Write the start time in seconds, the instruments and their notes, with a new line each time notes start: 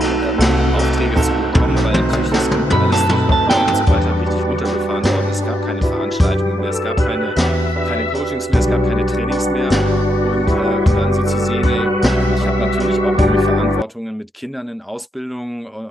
Already playing: fingered electric bass B1, tonewheel organ A3 C4 D#4 B4, clean electric guitar D#4
0.00 upright piano C4 D#4 F#4 A4, snare, ride
0.38 fingered electric bass C2, upright piano C4 D#4 F#4 A4, ride
0.42 snare
0.76 upright piano C4 D#4 F#4 A4, ride
1.16 upright piano C4 D#4 F#4 A4, kick, ride
1.53 fingered electric bass B1, upright piano C4 D#4 F#4 A4, kick, high tom
1.76 snare
1.93 upright piano C4 D#4 F#4 C5, high tom
2.13 mid tom
2.31 upright piano C4 D#4 F#4 A4, snare
2.51 mid tom
2.70 fingered electric bass F#2, upright piano C4 D#4 F#4 A4, clean electric guitar B5, mid tom
2.92 clean electric guitar A5, snare
3.09 upright piano C4 D#4 F#4 A4, clean electric guitar B5, mid tom
3.29 clean electric guitar A5, kick
3.47 upright piano C4 D#4 F#4 A4, clean electric guitar G5, snare
3.68 floor tom
3.86 fingered electric bass E2, tonewheel organ G3 D4 F#4, upright piano D4 F#4 G4 B4, kick, closed hi-hat
4.26 upright piano D4 F#4 G4 B4
4.64 upright piano D4 F#4 G4 B4, snare, closed hi-hat
5.01 fingered electric bass G2, tonewheel organ C#4, upright piano D4 F#4 G4 B4, snare, closed hi-hat
5.06 tonewheel organ D4
5.42 upright piano D4 F#4 G4 B4
5.81 upright piano D4 F#4 G4 B4, tonewheel organ E4, kick, closed hi-hat
6.20 fingered electric bass F#2, upright piano D4 F#4 G4 B4, tonewheel organ G4, kick, closed hi-hat
6.58 upright piano D4 F#4 G4 B4
6.63 tonewheel organ A4
6.97 upright piano D4 F#4 G4 B4, tonewheel organ B4, kick, closed hi-hat
7.36 fingered electric bass E2, upright piano D4 F#4 G4 B4, tonewheel organ E5, snare, closed hi-hat
7.75 upright piano D4 F#4 G4 B4, tonewheel organ E5
8.14 upright piano D4 F#4 G4 B4, closed hi-hat
8.53 fingered electric bass B1, tonewheel organ G3 D4 F#4, upright piano D4 F#4 G4 B4, kick, closed hi-hat
8.92 upright piano D4 F#4 G4 B4
9.30 upright piano D4 F#4 G4 B4, closed hi-hat
9.69 fingered electric bass G1, tonewheel organ C#4, upright piano D4 F#4 G4 B4, snare, closed hi-hat
9.74 tonewheel organ D4
10.08 upright piano D4 F#4 G4 B4
10.46 upright piano D4 F#4 G4 B4, tonewheel organ E4, kick, closed hi-hat
10.85 fingered electric bass F#1, upright piano D4 F#4 G4 B4, tonewheel organ G4, kick, closed hi-hat
11.24 upright piano D4 F#4 G4 B4, tonewheel organ A4
11.63 upright piano D4 F#4 G4 B4, tonewheel organ B4, kick, closed hi-hat
12.02 fingered electric bass B1, upright piano D4 F#4 G4 B4, tonewheel organ E5, snare, closed hi-hat
12.41 upright piano D4 F#4 G4 B4, tonewheel organ E5
12.80 upright piano D4 F#4 G4 B4, closed hi-hat
13.14 tonewheel organ G3 D4 F#4 G4, upright piano D4 F#4
13.18 fingered electric bass G1, upright piano G4 B4, kick, closed hi-hat
13.57 upright piano D4 F#4 G4 B4, tonewheel organ E4